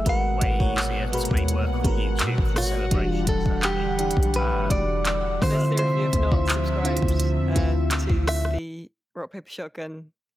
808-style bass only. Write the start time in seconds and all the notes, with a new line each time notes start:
0.06 G#1
0.42 G#1
1.31 D#2
1.67 B1
1.84 G#1
2.21 B2
2.38 G#1
2.92 E1
3.27 E1
4.17 B1
4.52 G1
4.70 E1
5.42 D3
6.13 D2
7.03 D2
7.38 F2
7.56 D2
8.10 D2